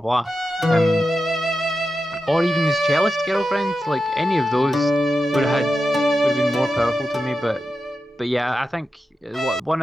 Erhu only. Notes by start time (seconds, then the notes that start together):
0.27 F#5
0.62 F5
0.80 E5
2.22 E5
2.28 D5
3.34 B4
3.82 A4
4.73 D5
9.35 E5